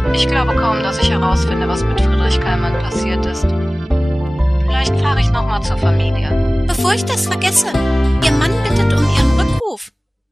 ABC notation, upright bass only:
X:1
M:4/4
L:1/8
Q:"Swing" 1/4=125
K:C
V:1 name="Upright bass" clef=bass
C,,2 D,,2 E,, D,, C,, A,,, | C,,2 A,,,2 C,, D,, E,,2 | D,,2 C,,2 G,,, A,,, G,,, F,,, | G,,,2 F,,,2 z4 |
C,,2 A,,,2 G,,,2 C,, G,,, |]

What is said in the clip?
Ich glaube kaum, dass ich herausfinde, was mit Friedrich Kallmann passiert ist. Vielleicht fahre ich noch mal zur Familie. Bevor ich das vergesse, Ihr Mann bittet um Ihren Rückruf.